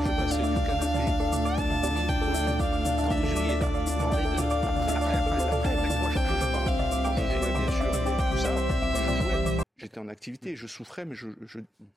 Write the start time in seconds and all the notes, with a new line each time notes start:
Already playing: D2 A3 D4 F4 A4 D5 F5 A5
0.05 D4 G5 D6, kick, shaker
0.18 A4 D6, mid tom, shaker
0.31 D4 D5 F5, shaker
0.43 D5 E5, shaker
0.56 D4 D5, kick, mid tom, shaker
0.69 F5 D6, shaker
0.82 D4 D6, shaker
0.94 D5 A5, mid tom, shaker
1.07 D4 E5, kick, shaker
1.20 A4 D5, shaker
1.32 D4 D6, mid tom, shaker
1.45 D5 D6, shaker
1.58 D4 D5 A5, kick, shaker
1.70 E5 F5, mid tom, shaker
1.83 D4 D5, shaker
1.96 A5 D6, shaker
2.09 D4 G5 D6, kick, mid tom, shaker
2.21 A4 D5, shaker
2.34 D4 E5, shaker
2.47 D5, mid tom, shaker
2.60 D4 F5 D6, kick, shaker
2.72 F5 D6, shaker
2.85 D4 D5, mid tom, shaker
2.98 E5 A5, shaker
3.10 D4 D5 E5, kick, shaker
3.23 A4 D6, mid tom, shaker
3.36 D4 D6, shaker
3.49 D5, shaker
3.61 D4 D5 E5, kick, mid tom, shaker
3.74 D5 F5, shaker
3.87 D4 D6, shaker
3.99 A5 D6, mid tom, shaker
4.12 D4 D5 G5, kick, shaker
4.25 A4 E5, shaker
4.38 D4 D5 F5, mid tom, shaker
4.50 D5 D6, shaker
4.63 D4 D6, kick, shaker
4.76 D5 F5, mid tom, shaker
4.88 D4 E5, shaker
5.01 D5 A5, shaker
5.14 D4 D6, kick, mid tom, shaker
5.26 A4 D6, shaker
5.39 D4 C5, shaker
5.52 A4 D5, mid tom, shaker
5.64 D4 F5 A5, kick, shaker
5.77 D5 F5, shaker
5.90 D4 D5, mid tom, shaker
6.03 D5 A5, shaker
6.15 C2 E3 G3 C4 C5 D5 G5, kick, shaker
6.28 G4 D6, shaker
6.41 C4 D6, mid tom, shaker
6.54 C5 D5, shaker
6.66 C4 E5 F5, kick, shaker
6.79 D5 E5, mid tom, shaker
6.92 C4 D6, shaker
7.04 G5 D6, shaker
7.17 C4 D5 E5, kick, mid tom, shaker
7.29 G4 E5, shaker
7.42 C4 D5, shaker
7.55 C5 D6, mid tom, shaker
7.67 C4 D5 D6, kick, shaker
7.80 D5 E5, shaker
7.93 C4 E5, mid tom, shaker
8.06 D5 G5, shaker
8.18 C4 G5 D6, kick, shaker
8.31 G4 D6, mid tom, shaker
8.44 C4 D5 E5, shaker
8.57 C5 E5, shaker
8.69 C4 D5, kick, mid tom, shaker
8.82 E5 D6, shaker
8.94 C4 D6, shaker
9.07 D5 G5, mid tom, shaker
9.20 C4 E5, kick, shaker
9.33 G4 D5, shaker
9.46 C4 D6, mid tom, shaker
9.59 C5 D6, shaker